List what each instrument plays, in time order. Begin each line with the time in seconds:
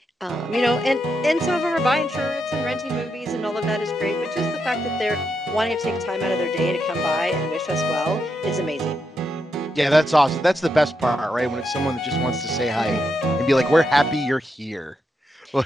0.29 steel-string acoustic guitar B2 D#3 F#3 B3 D#4 G#4
0.53 fiddle G#4
0.66 steel-string acoustic guitar B2 D#3 F#3 B3 D#4 G#4
0.89 fiddle B4
1.04 steel-string acoustic guitar B2 D#3 F#3 B3 D#4 G#4
1.38 steel-string acoustic guitar B2 D#3 F#3 B3 D#4 G#4, fiddle D#5
1.75 steel-string acoustic guitar G#2 D#3 G#3 B3 D#4 G#4, fiddle C#5
2.12 steel-string acoustic guitar G#2 D#3 G#3 B3 D#4 G#4, fiddle D#5
2.51 steel-string acoustic guitar G#2 D#3 G#3 B3 D#4 G#4
2.89 steel-string acoustic guitar G#2 D#3 G#3 B3 D#4 G#4
3.25 steel-string acoustic guitar E3 F#3 B3 E4 G#4
3.50 fiddle G#4
3.62 steel-string acoustic guitar E3 F#3 B3 E4 G#4
3.87 fiddle B4
4.00 steel-string acoustic guitar E3 F#3 B3 E4 G#4
4.25 fiddle D#5
4.36 steel-string acoustic guitar E3 F#3 B3 E4 G#4
4.61 fiddle E5
4.73 steel-string acoustic guitar F#2 C#3 F#3 A#3 C#4 F#4, fiddle F#5
5.09 steel-string acoustic guitar F#2 C#3 F#3 A#3 C#4 F#4
5.46 steel-string acoustic guitar F#2 C#3 F#3 A#3 C#4 F#4
5.70 fiddle A#4
5.83 steel-string acoustic guitar F#2 C#3 F#3 A#3 C#4 F#4
6.06 fiddle B4
6.20 steel-string acoustic guitar B2 D#3 F#3 B3 D#4 G#4
6.57 steel-string acoustic guitar B2 D#3 F#3 B3 D#4 G#4
6.80 fiddle C#5
6.93 steel-string acoustic guitar B2 D#3 F#3 B3 D#4 G#4, fiddle D#5
7.29 steel-string acoustic guitar B2 D#3 F#3 B3 D#4, fiddle B4
7.33 steel-string acoustic guitar G#4
7.54 fiddle C#5
7.67 steel-string acoustic guitar G#2 D#3 G#3 B3 D#4 G#4, fiddle D#5
8.06 steel-string acoustic guitar G#2 D#3 G#3 B3 D#4 G#4
8.19 fiddle A#4
8.28 fiddle B4
8.43 steel-string acoustic guitar G#2 D#3 G#3 B3 D#4 G#4
8.79 steel-string acoustic guitar G#2 D#3 G#3 B3 D#4 G#4
9.17 steel-string acoustic guitar E3 F#3 B3 E4 G#4
9.53 steel-string acoustic guitar E3 F#3 B3 E4 G#4
9.91 steel-string acoustic guitar E3 F#3 B3 E4 G#4
10.27 steel-string acoustic guitar E3 F#3 B3 E4 G#4
10.64 steel-string acoustic guitar F#2 C#3 F#3 A#3 C#4 F#4
11.01 steel-string acoustic guitar F#2 C#3 F#3 A#3 C#4 F#4
11.38 steel-string acoustic guitar F#2 C#3 F#3 A#3 C#4 F#4
11.61 fiddle G#5
11.75 steel-string acoustic guitar F#2 C#3 F#3 A#3 C#4 F#4
11.98 fiddle F#5
12.11 steel-string acoustic guitar F#2 C#3 E3 A#3 C#4 F#4
12.48 steel-string acoustic guitar F#2 C#3 E3 A#3 C#4 F#4
12.70 fiddle E5
12.83 steel-string acoustic guitar F#2 C#3 E3 A#3 C#4 F#4, fiddle D#5
13.21 steel-string acoustic guitar F#2 C#3 E3 A#3 C#4 F#4, fiddle C#5
13.56 steel-string acoustic guitar B2 F#3 A#3 D#4, fiddle D#5
13.60 steel-string acoustic guitar F#4
13.82 fiddle F#5
13.96 steel-string acoustic guitar B2 F#3 A#3 D#4 F#4